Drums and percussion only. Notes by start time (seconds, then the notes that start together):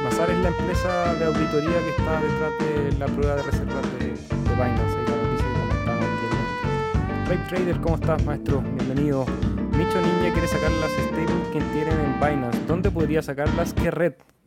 0.11 snare, clap, closed hi-hat
0.42 kick, closed hi-hat
0.59 closed hi-hat
0.74 kick, closed hi-hat
1.05 closed hi-hat
1.35 snare, clap, closed hi-hat
1.52 closed hi-hat
1.67 open hi-hat
1.98 kick, closed hi-hat
2.29 closed hi-hat
2.60 snare, clap, closed hi-hat
2.91 kick, closed hi-hat
3.07 closed hi-hat
3.22 kick, closed hi-hat
3.53 kick, closed hi-hat
3.84 snare, clap, closed hi-hat
4.00 closed hi-hat
4.15 open hi-hat
4.46 kick, closed hi-hat
4.77 kick, closed hi-hat
5.08 snare, clap, closed hi-hat
5.39 kick, closed hi-hat
5.56 closed hi-hat
5.70 kick, closed hi-hat
6.01 closed hi-hat
6.32 snare, clap, closed hi-hat
6.48 closed hi-hat
6.64 open hi-hat
6.94 kick, closed hi-hat
7.25 closed hi-hat
7.57 snare, clap, closed hi-hat
7.87 kick, closed hi-hat
8.03 closed hi-hat
8.19 kick, closed hi-hat
8.49 kick, closed hi-hat
8.80 snare, clap, closed hi-hat
8.96 closed hi-hat
9.12 open hi-hat
9.42 kick, closed hi-hat
9.73 kick, closed hi-hat
10.04 snare, clap, closed hi-hat
10.35 kick, closed hi-hat
10.52 closed hi-hat
10.67 kick, closed hi-hat
10.98 closed hi-hat
11.28 snare, clap, closed hi-hat
11.44 closed hi-hat
11.60 open hi-hat
11.91 kick, closed hi-hat
12.22 closed hi-hat
12.53 snare, clap, closed hi-hat
12.84 kick, closed hi-hat
13.00 closed hi-hat
13.46 kick, snare, crash
13.77 kick, snare, crash